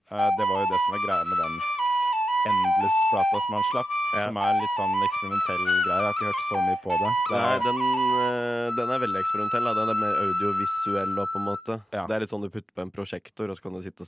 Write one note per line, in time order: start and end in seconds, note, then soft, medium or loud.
0.18 0.37 G5 medium
0.38 0.57 B5 medium
0.55 0.71 A5 medium
0.71 0.90 B5 medium
0.92 1.07 D6 medium
1.10 1.24 E6 medium
1.25 1.45 E6 medium
1.44 1.59 D6 medium
1.59 1.75 D6 medium
1.75 2.14 B5 medium
1.75 1.80 D6 medium
2.13 2.29 A5 medium
2.28 2.47 B5 medium
2.48 2.66 B5 medium
2.64 2.82 G5 medium
2.81 3.17 A5 medium
3.18 3.36 G5 medium
3.34 3.54 B5 medium
3.55 3.73 B5 medium
3.72 3.88 D6 medium
3.89 4.17 D6 medium
4.40 4.61 G5 medium
4.40 4.45 A5 medium
4.60 4.78 B5 medium
4.77 4.95 A5 medium
4.94 5.11 B5 medium
5.12 5.28 D6 medium
5.31 5.48 E6 medium
5.46 5.66 D6 medium
5.66 5.85 F#6 medium
5.83 6.01 E6 medium
6.00 6.18 D6 medium
6.17 6.22 E6 medium
6.21 6.35 D6 medium
6.34 6.39 C6 medium
6.38 6.56 D6 medium
6.54 6.73 G5 medium
6.90 7.07 A5 medium
7.05 7.27 B5 medium
7.26 7.46 D6 medium
7.26 7.30 E6 medium
7.45 7.59 C6 medium
7.60 7.78 B5 medium
7.77 7.95 B5 medium
7.77 7.81 D6 medium
7.94 7.98 A5 medium
7.94 8.28 B5 medium
8.67 11.56 E6 medium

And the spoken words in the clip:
Uh, det var jo det som var greia med den Endless-plata som han slapp, Ja. som er en litt sånn eksperimentell greie. Jeg har ikke hørt så mye på det. det Nei, den, eh, den er veldig eksperimentell. Da. Den er mer audiovisuell, da, på en måte. Ja. Det er litt sånn du putter på en prosjektor, og så kan du sitte og